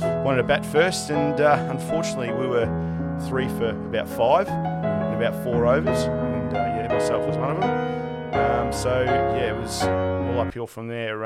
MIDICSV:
0, 0, Header, 1, 2, 480
1, 0, Start_track
1, 0, Tempo, 742574
1, 1703, Time_signature, 4, 2, 24, 8
1, 2664, Tempo, 700117
1, 5064, Tempo, 729927
1, 6504, Tempo, 771208
1, 6936, End_track
2, 0, Start_track
2, 0, Title_t, "Grand piano"
2, 0, Program_c, 0, 0
2, 0, Control_c, 0, 64, 127
2, 0, Note_on_c, 0, 40, 50
2, 9, Note_on_c, 0, 76, 83
2, 21, Note_on_c, 0, 68, 49
2, 25, Note_on_c, 0, 71, 52
2, 28, Note_on_c, 0, 47, 38
2, 267, Note_on_c, 0, 56, 44
2, 490, Note_on_c, 0, 78, 74
2, 507, Note_off_c, 0, 76, 0
2, 735, Note_on_c, 0, 80, 78
2, 736, Note_off_c, 0, 71, 0
2, 741, Note_off_c, 0, 78, 0
2, 743, Note_on_c, 0, 59, 45
2, 745, Note_on_c, 0, 71, 59
2, 746, Note_on_c, 0, 76, 61
2, 953, Note_off_c, 0, 68, 0
2, 956, Note_off_c, 0, 47, 0
2, 976, Note_on_c, 0, 78, 78
2, 978, Note_on_c, 0, 52, 42
2, 986, Note_off_c, 0, 80, 0
2, 1201, Note_off_c, 0, 56, 0
2, 1213, Note_off_c, 0, 76, 0
2, 1222, Note_on_c, 0, 76, 77
2, 1223, Note_on_c, 0, 56, 47
2, 1230, Note_off_c, 0, 78, 0
2, 1471, Note_on_c, 0, 73, 65
2, 1473, Note_off_c, 0, 76, 0
2, 1479, Note_on_c, 0, 64, 46
2, 1481, Note_on_c, 0, 68, 48
2, 1676, Note_off_c, 0, 40, 0
2, 1680, Note_off_c, 0, 59, 0
2, 1681, Note_off_c, 0, 52, 0
2, 1681, Note_off_c, 0, 71, 0
2, 1688, Note_off_c, 0, 56, 0
2, 1696, Note_on_c, 0, 40, 62
2, 1710, Control_c, 0, 64, 0
2, 1835, Control_c, 0, 64, 127
2, 1933, Note_on_c, 0, 49, 44
2, 2169, Note_on_c, 0, 56, 52
2, 2400, Note_off_c, 0, 73, 0
2, 2404, Note_off_c, 0, 64, 0
2, 2405, Note_off_c, 0, 68, 0
2, 2653, Note_on_c, 0, 61, 57
2, 2884, Note_off_c, 0, 49, 0
2, 2906, Note_on_c, 0, 80, 67
2, 2908, Note_on_c, 0, 52, 51
2, 3024, Note_off_c, 0, 80, 0
2, 3024, Note_on_c, 0, 78, 71
2, 3124, Note_off_c, 0, 56, 0
2, 3142, Note_off_c, 0, 78, 0
2, 3147, Note_on_c, 0, 56, 53
2, 3148, Note_on_c, 0, 76, 72
2, 3264, Note_off_c, 0, 76, 0
2, 3270, Note_on_c, 0, 73, 71
2, 3601, Note_off_c, 0, 61, 0
2, 3603, Note_off_c, 0, 40, 0
2, 3606, Note_off_c, 0, 73, 0
2, 3609, Note_off_c, 0, 52, 0
2, 3615, Note_off_c, 0, 56, 0
2, 3625, Note_on_c, 0, 39, 68
2, 3643, Control_c, 0, 64, 0
2, 3756, Control_c, 0, 64, 127
2, 3861, Note_on_c, 0, 75, 90
2, 3867, Note_on_c, 0, 47, 52
2, 3875, Note_on_c, 0, 71, 67
2, 3876, Note_on_c, 0, 68, 64
2, 4099, Note_on_c, 0, 59, 56
2, 4327, Note_on_c, 0, 77, 95
2, 4350, Note_off_c, 0, 75, 0
2, 4571, Note_on_c, 0, 75, 95
2, 4573, Note_off_c, 0, 68, 0
2, 4577, Note_off_c, 0, 71, 0
2, 4581, Note_off_c, 0, 77, 0
2, 4581, Note_on_c, 0, 63, 63
2, 4584, Note_on_c, 0, 68, 71
2, 4587, Note_on_c, 0, 71, 73
2, 4793, Note_off_c, 0, 47, 0
2, 4821, Note_on_c, 0, 51, 59
2, 5034, Note_off_c, 0, 59, 0
2, 5060, Note_off_c, 0, 71, 0
2, 5060, Note_on_c, 0, 78, 107
2, 5067, Note_on_c, 0, 59, 58
2, 5069, Note_on_c, 0, 70, 73
2, 5070, Note_on_c, 0, 71, 74
2, 5074, Note_off_c, 0, 75, 0
2, 5510, Note_off_c, 0, 39, 0
2, 5515, Note_off_c, 0, 63, 0
2, 5516, Note_off_c, 0, 68, 0
2, 5516, Note_off_c, 0, 70, 0
2, 5517, Note_off_c, 0, 71, 0
2, 5519, Note_off_c, 0, 51, 0
2, 5528, Note_off_c, 0, 59, 0
2, 5531, Note_on_c, 0, 77, 103
2, 5539, Note_on_c, 0, 37, 74
2, 5542, Note_on_c, 0, 68, 74
2, 5542, Note_on_c, 0, 73, 73
2, 5548, Control_c, 0, 64, 0
2, 5553, Note_off_c, 0, 78, 0
2, 5644, Control_c, 0, 64, 127
2, 5788, Note_on_c, 0, 44, 55
2, 5992, Note_off_c, 0, 77, 0
2, 6016, Note_off_c, 0, 73, 0
2, 6017, Note_off_c, 0, 68, 0
2, 6018, Note_on_c, 0, 77, 104
2, 6026, Note_on_c, 0, 68, 70
2, 6026, Note_on_c, 0, 73, 78
2, 6027, Note_on_c, 0, 53, 63
2, 6477, Note_off_c, 0, 37, 0
2, 6480, Note_off_c, 0, 68, 0
2, 6480, Note_off_c, 0, 73, 0
2, 6485, Note_off_c, 0, 44, 0
2, 6492, Note_off_c, 0, 53, 0
2, 6498, Note_on_c, 0, 78, 91
2, 6505, Note_on_c, 0, 42, 75
2, 6507, Note_on_c, 0, 70, 67
2, 6507, Note_on_c, 0, 73, 70
2, 6513, Control_c, 0, 64, 0
2, 6516, Note_off_c, 0, 77, 0
2, 6609, Control_c, 0, 64, 127
2, 6745, Note_on_c, 0, 49, 55
2, 6936, Note_off_c, 0, 42, 0
2, 6936, Note_off_c, 0, 49, 0
2, 6936, Note_off_c, 0, 70, 0
2, 6936, Note_off_c, 0, 73, 0
2, 6936, Note_off_c, 0, 78, 0
2, 6936, End_track
0, 0, End_of_file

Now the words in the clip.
wanted to bat first, and uh, unfortunately, we were three for about five in about four overs, and uh, yeah, myself was one of them. Um, so yeah, it was all uphill from there.